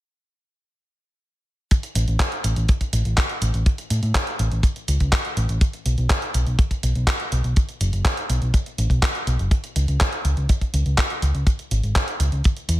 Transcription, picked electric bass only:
1.95 A1
2.08 A1
2.44 A1
2.56 A1
2.93 A1
3.05 A1
3.42 A1
3.54 A1
3.91 A2
4.03 A2
4.39 A1
4.52 A1
4.88 C#2
5.01 C#2
5.37 A1
5.49 A1
5.86 B1
5.98 B1
6.35 B1
6.47 B1
6.83 B1
6.95 B1
7.32 B1
7.44 B1
7.81 F#1
7.93 F#1
8.30 B1
8.42 B1
8.78 A1
8.90 B1
9.27 B1
9.39 F#1
9.76 C#2
9.88 C#2
10.25 C#2
10.37 C#2
10.74 C#2
10.86 C#2
11.22 C#2
11.35 C#2
11.71 G#1
11.83 G#1
12.20 C#2
12.32 C#2
12.69 E2

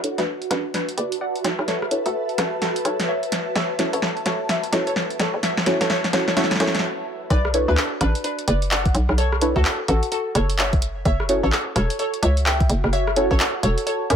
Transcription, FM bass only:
Already playing: B1
0.18 D2
0.51 A1
0.98 F#1
1.44 B1
1.59 B1
2.06 D2
2.38 A1
2.85 B1
3.56 F#1
3.93 A1
4.26 E1
4.73 C#2
5.20 F#1
5.34 F#1
5.81 A1
6.13 E1
6.60 F#2
7.30 B1
7.68 D2
8.01 A1
8.48 F#1
8.95 B1
9.09 B1
9.56 D2
9.88 A1
10.35 F#1
11.05 F#1
11.43 A1
11.76 E1
12.23 C#2
12.70 F#1
12.84 F#1
13.31 A1
13.63 E1
14.10 F#2

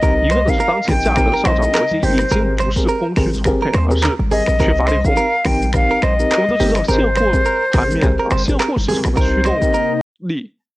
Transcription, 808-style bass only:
0.03 C2
0.88 A#1
1.46 A#1
2.03 G1
2.31 G#1
3.17 G#1
3.74 D#2
4.19 G#1
4.48 A#1
4.60 C2
5.46 A#1
6.03 A#1
6.60 G1
6.89 G#1
7.74 G#1
8.03 C2
8.31 G1
8.48 G#1
8.76 G1
9.05 A#1
9.17 C2

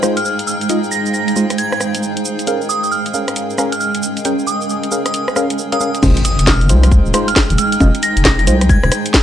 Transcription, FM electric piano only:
0.03 G#3 D#4 F4 C5
0.70 G#3 D#4 F4 D#5
1.36 G#3 D#4 F4 C5
2.47 C#4 G#4 A#4 F5
3.14 C#4 G#4 A#4 F5
3.58 C#4 G#4 A#4 F5
4.25 C#4 G#4 A#4 G5
4.92 C#4 G#4 A#4 F5
5.36 C#4 G#4 A#4 F5
5.72 C#4 G#4 A#4 F5
5.81 C#4 G#4 A#4 F5
6.03 G#3 D#4 F4 C5
6.70 G#3 D#4 F4 C5
7.14 G#3 D#4 F4 C5
7.81 G#3 D#4 F4 D#5
8.47 G#3 D#4 F4 C5

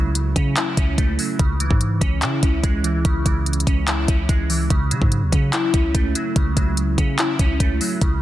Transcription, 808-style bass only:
Already playing: C#2
0.36 C#3
0.77 C#2
0.98 C#2
1.39 C#2
1.71 G#2
2.01 C#2
2.22 C#3
2.43 C#2
2.64 C#2
3.05 C#2
3.26 C#2
3.67 C#2
4.08 C#2
4.29 C#2
4.70 C#2
4.91 C#3
5.02 G#2
5.22 D#2
5.32 C#3
5.74 C#2
5.95 C#2
6.36 C#2
6.57 C#2
6.98 C#3
7.39 C#2
7.60 C#2
8.01 C#2

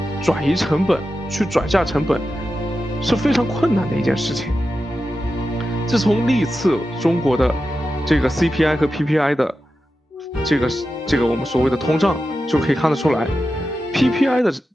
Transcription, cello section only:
Already playing: G2
1.59 A2
4.49 A#2
7.40 D3
10.35 D#2
10.60 D#2
11.09 D#2
11.58 D#2
11.82 D#2
12.07 D#2
12.56 D#2
13.04 D#2
13.28 F2
13.53 F2
14.00 F2

